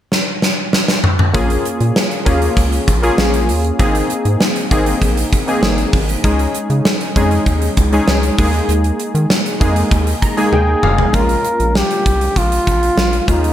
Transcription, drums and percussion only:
0.12 snare
0.42 snare
0.73 snare
0.88 snare
1.04 mid tom
1.19 mid tom
1.34 kick, closed hi-hat
1.50 closed hi-hat
1.65 closed hi-hat
1.80 closed hi-hat
1.96 snare
2.11 closed hi-hat
2.26 kick, closed hi-hat
2.42 closed hi-hat
2.57 kick, closed hi-hat
2.72 closed hi-hat
2.88 kick, closed hi-hat
3.03 closed hi-hat
3.18 snare
3.34 closed hi-hat
3.49 open hi-hat
3.64 closed hi-hat
3.79 kick, closed hi-hat
3.95 closed hi-hat
4.10 closed hi-hat
4.25 closed hi-hat
4.41 snare
4.56 closed hi-hat
4.71 kick, closed hi-hat
4.86 closed hi-hat
5.02 kick, closed hi-hat
5.17 closed hi-hat
5.32 kick, closed hi-hat
5.48 closed hi-hat
5.63 snare
5.78 closed hi-hat
5.93 kick, open hi-hat
6.09 closed hi-hat
6.24 kick, closed hi-hat
6.39 closed hi-hat
6.54 closed hi-hat
6.70 closed hi-hat
6.85 snare
7.01 closed hi-hat
7.16 kick, closed hi-hat
7.31 closed hi-hat
7.46 kick, closed hi-hat
7.62 closed hi-hat
7.77 kick, closed hi-hat
7.93 closed hi-hat
8.08 snare
8.23 closed hi-hat
8.38 kick, open hi-hat
8.54 closed hi-hat
8.69 closed hi-hat
8.84 closed hi-hat
9.00 closed hi-hat
9.15 closed hi-hat
9.30 snare
9.46 closed hi-hat
9.61 kick, closed hi-hat
9.76 closed hi-hat
9.91 kick, closed hi-hat
10.07 closed hi-hat
10.22 kick, closed hi-hat
10.37 closed hi-hat
10.53 high tom
10.83 mid tom
10.98 floor tom
11.14 kick, closed hi-hat
11.29 closed hi-hat
11.44 closed hi-hat
11.60 closed hi-hat
11.75 snare
11.91 closed hi-hat
12.06 kick, closed hi-hat
12.21 closed hi-hat
12.36 kick, closed hi-hat
12.52 closed hi-hat
12.67 kick, closed hi-hat
12.83 closed hi-hat
12.98 snare
13.13 closed hi-hat
13.28 kick, closed hi-hat
13.44 closed hi-hat

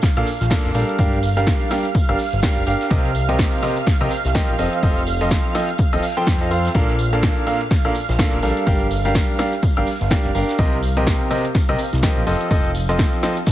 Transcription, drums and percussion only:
0.02 kick, snare, closed hi-hat, tambourine, shaker
0.17 closed hi-hat, high woodblock, shaker
0.27 open hi-hat, tambourine
0.41 snare, closed hi-hat, shaker
0.50 kick, snare, closed hi-hat, tambourine, shaker
0.65 closed hi-hat, shaker
0.74 open hi-hat, tambourine
0.89 closed hi-hat, shaker
0.98 kick, closed hi-hat, tambourine, shaker
1.13 closed hi-hat, shaker
1.23 open hi-hat, tambourine
1.37 snare, closed hi-hat, shaker
1.46 kick, snare, closed hi-hat, tambourine, shaker
1.61 closed hi-hat, shaker
1.71 snare, open hi-hat, tambourine, high woodblock
1.85 closed hi-hat, shaker
1.95 kick, closed hi-hat, tambourine, shaker
2.09 closed hi-hat, high woodblock, shaker
2.19 open hi-hat
2.33 closed hi-hat, shaker
2.43 kick, snare, closed hi-hat, tambourine, shaker
2.57 closed hi-hat, shaker
2.67 open hi-hat, tambourine
2.80 snare, closed hi-hat, shaker
2.91 kick, closed hi-hat, tambourine, shaker
3.05 closed hi-hat, shaker
3.14 open hi-hat, tambourine
3.29 closed hi-hat, shaker
3.39 kick, snare, closed hi-hat, tambourine, shaker
3.53 closed hi-hat, shaker
3.62 open hi-hat, tambourine, high woodblock
3.77 closed hi-hat, shaker
3.87 kick, snare, closed hi-hat, tambourine, shaker
4.01 closed hi-hat, high woodblock, shaker
4.11 open hi-hat, tambourine
4.25 snare, closed hi-hat, shaker
4.35 kick, snare, closed hi-hat, tambourine, shaker
4.49 closed hi-hat, shaker
4.59 open hi-hat, tambourine
4.73 closed hi-hat, shaker
4.83 kick, closed hi-hat, tambourine, shaker
4.97 closed hi-hat, shaker
5.07 open hi-hat, tambourine
5.21 snare, closed hi-hat, shaker
5.30 kick, snare, closed hi-hat, tambourine, shaker
5.45 closed hi-hat, shaker
5.54 snare, open hi-hat, tambourine, high woodblock
5.69 closed hi-hat, shaker
5.78 kick, closed hi-hat, tambourine, shaker
5.93 closed hi-hat, high woodblock, shaker
6.03 open hi-hat
6.17 closed hi-hat, shaker
6.27 kick, snare, closed hi-hat, tambourine, shaker
6.41 closed hi-hat, shaker
6.51 open hi-hat, tambourine
6.65 snare, closed hi-hat, shaker
6.75 kick, closed hi-hat, tambourine, shaker
6.89 closed hi-hat, shaker
6.98 open hi-hat, tambourine
7.13 closed hi-hat, shaker
7.23 kick, snare, closed hi-hat, tambourine, shaker
7.37 closed hi-hat, shaker
7.47 open hi-hat, tambourine, high woodblock
7.60 closed hi-hat, shaker
7.71 kick, snare, closed hi-hat, tambourine, shaker
7.85 closed hi-hat, high woodblock, shaker
7.95 open hi-hat, tambourine
8.09 snare, closed hi-hat, shaker
8.19 kick, snare, closed hi-hat, tambourine, shaker
8.33 closed hi-hat, shaker
8.42 open hi-hat, tambourine
8.57 closed hi-hat, shaker
8.67 kick, closed hi-hat, tambourine, shaker
8.81 closed hi-hat, shaker
8.91 open hi-hat, tambourine
9.05 snare, closed hi-hat, shaker
9.15 kick, snare, closed hi-hat, tambourine, shaker
9.29 closed hi-hat, shaker
9.39 snare, open hi-hat, tambourine, high woodblock
9.52 closed hi-hat, shaker
9.63 kick, closed hi-hat, tambourine, shaker
9.77 closed hi-hat, high woodblock, shaker
9.87 open hi-hat
10.01 closed hi-hat, shaker
10.11 kick, snare, closed hi-hat, tambourine, shaker
10.25 closed hi-hat, shaker
10.35 open hi-hat, tambourine
10.49 snare, closed hi-hat, shaker
10.58 kick, closed hi-hat, tambourine, shaker
10.73 closed hi-hat, shaker
10.82 open hi-hat, tambourine
10.97 closed hi-hat, shaker
11.06 kick, snare, closed hi-hat, tambourine, shaker
11.21 closed hi-hat, shaker
11.31 open hi-hat, tambourine, high woodblock
11.45 closed hi-hat, shaker
11.55 kick, snare, closed hi-hat, tambourine, shaker
11.69 closed hi-hat, high woodblock, shaker
11.78 open hi-hat, tambourine
11.93 snare, closed hi-hat, shaker
12.03 kick, snare, closed hi-hat, tambourine, shaker
12.17 closed hi-hat, shaker
12.27 open hi-hat, tambourine
12.41 closed hi-hat, shaker
12.51 kick, closed hi-hat, tambourine, shaker
12.65 closed hi-hat, shaker
12.75 open hi-hat, tambourine
12.89 snare, closed hi-hat, shaker
12.99 kick, snare, closed hi-hat, tambourine, shaker
13.13 closed hi-hat, shaker
13.23 snare, open hi-hat, tambourine, high woodblock
13.37 closed hi-hat, shaker
13.46 kick, snare, closed hi-hat, tambourine, shaker

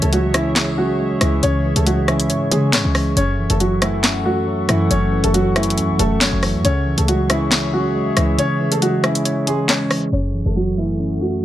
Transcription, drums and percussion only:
0.02 closed hi-hat
0.13 closed hi-hat
0.34 cross-stick, closed hi-hat
0.56 snare, clap, closed hi-hat
1.21 cross-stick, closed hi-hat
1.43 closed hi-hat
1.76 closed hi-hat
1.87 closed hi-hat
2.08 cross-stick, closed hi-hat
2.20 closed hi-hat
2.30 closed hi-hat
2.52 closed hi-hat
2.73 snare, clap
2.95 cross-stick, open hi-hat
3.17 closed hi-hat
3.50 closed hi-hat
3.60 closed hi-hat
3.82 cross-stick, closed hi-hat
4.04 snare, clap, closed hi-hat
4.69 cross-stick, closed hi-hat
4.91 closed hi-hat
5.24 closed hi-hat
5.34 closed hi-hat
5.56 cross-stick, closed hi-hat
5.63 closed hi-hat
5.70 closed hi-hat
5.78 closed hi-hat
5.99 closed hi-hat
6.21 snare, clap
6.43 cross-stick, open hi-hat
6.65 closed hi-hat
6.98 closed hi-hat
7.08 closed hi-hat
7.30 cross-stick, closed hi-hat
7.52 snare, clap, closed hi-hat
8.17 cross-stick, closed hi-hat
8.39 closed hi-hat
8.72 closed hi-hat
8.82 closed hi-hat
9.04 cross-stick, closed hi-hat
9.15 closed hi-hat
9.25 closed hi-hat
9.47 closed hi-hat
9.69 snare, clap
9.91 cross-stick, open hi-hat

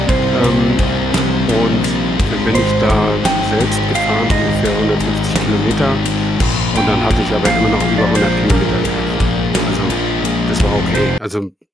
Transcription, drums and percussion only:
0.09 kick, ride
0.44 ride
0.79 kick, ride
1.14 snare, ride
1.49 ride
1.84 ride
2.20 kick, ride
2.55 ride
2.90 kick, ride
3.25 snare, ride
3.60 ride
3.95 ride
4.30 kick, ride
4.65 ride
5.00 ride
5.36 snare, ride
5.71 ride
6.05 ride
6.40 kick, crash
6.75 ride
7.11 kick, ride
7.45 snare, ride
7.80 ride
8.15 ride
8.50 kick, ride
8.85 ride
9.20 kick, ride
9.55 snare, ride
9.90 ride
10.25 ride
10.60 kick, ride
10.95 ride

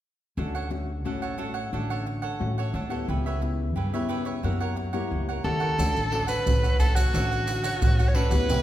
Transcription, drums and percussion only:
5.79 pandeiro, maracas, surdo
5.96 pandeiro, maracas
6.12 pandeiro
6.28 pandeiro, maracas
6.47 pandeiro, maracas, surdo
6.64 pandeiro, maracas
6.80 pandeiro, maracas, surdo
6.96 pandeiro, maracas
7.15 pandeiro, maracas, surdo
7.32 pandeiro, maracas
7.48 pandeiro, maracas
7.64 pandeiro, maracas
7.82 pandeiro, maracas, surdo
7.99 pandeiro, maracas
8.15 pandeiro
8.31 pandeiro, maracas
8.49 pandeiro, maracas, surdo

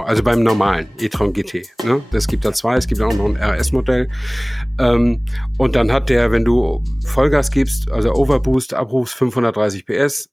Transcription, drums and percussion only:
0.16 kick
0.32 cabasa
0.49 cross-stick, cabasa
0.66 kick
0.99 cabasa
1.14 kick, cabasa
1.63 cabasa
1.79 cross-stick, cabasa
2.29 kick, cabasa
2.45 cabasa
2.77 kick
2.95 cabasa
3.10 cross-stick, cabasa
3.26 kick
3.59 cabasa
3.75 cabasa
4.24 cabasa
4.40 cabasa
4.89 cabasa
5.05 cabasa
5.54 cabasa
5.70 cabasa
6.20 cabasa
6.35 cabasa
6.85 cabasa
7.01 cabasa
7.50 cabasa
7.65 cabasa
8.15 cabasa
8.31 cabasa

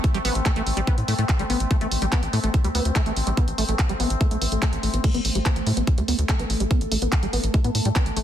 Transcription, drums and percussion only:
0.04 kick, closed hi-hat
0.14 closed hi-hat
0.25 open hi-hat
0.35 closed hi-hat
0.46 kick, clap, closed hi-hat
0.56 closed hi-hat
0.67 open hi-hat
0.77 closed hi-hat
0.87 kick, closed hi-hat
0.98 closed hi-hat
1.08 open hi-hat
1.19 closed hi-hat
1.29 kick, clap, closed hi-hat
1.39 closed hi-hat
1.50 open hi-hat
1.60 closed hi-hat
1.71 kick, closed hi-hat
1.81 closed hi-hat
1.92 open hi-hat
2.02 closed hi-hat
2.12 kick, clap, closed hi-hat
2.23 closed hi-hat
2.33 open hi-hat
2.44 closed hi-hat
2.54 kick, closed hi-hat
2.64 closed hi-hat
2.75 open hi-hat
2.85 closed hi-hat
2.96 kick, clap, closed hi-hat
3.06 closed hi-hat
3.17 open hi-hat
3.27 closed hi-hat
3.37 kick, closed hi-hat
3.48 closed hi-hat
3.58 open hi-hat
3.69 closed hi-hat
3.79 kick, clap, closed hi-hat
3.89 closed hi-hat
4.00 open hi-hat
4.10 closed hi-hat
4.21 kick, closed hi-hat
4.31 closed hi-hat
4.42 open hi-hat
4.52 closed hi-hat
4.62 kick, clap, closed hi-hat
4.73 closed hi-hat
4.83 open hi-hat
4.94 closed hi-hat
5.04 kick, closed hi-hat, crash
5.14 closed hi-hat
5.25 open hi-hat
5.35 closed hi-hat
5.46 kick, clap, closed hi-hat
5.56 closed hi-hat
5.67 open hi-hat
5.77 closed hi-hat
5.87 kick, closed hi-hat
5.98 closed hi-hat
6.08 open hi-hat
6.19 closed hi-hat
6.29 kick, clap, closed hi-hat
6.39 closed hi-hat
6.50 open hi-hat
6.60 closed hi-hat
6.71 kick, closed hi-hat
6.81 closed hi-hat
6.92 open hi-hat
7.02 closed hi-hat
7.12 kick, clap, closed hi-hat
7.23 closed hi-hat
7.33 open hi-hat
7.44 closed hi-hat
7.54 kick, closed hi-hat
7.64 closed hi-hat
7.75 open hi-hat
7.85 closed hi-hat
7.96 kick, clap, closed hi-hat
8.06 closed hi-hat
8.17 open hi-hat

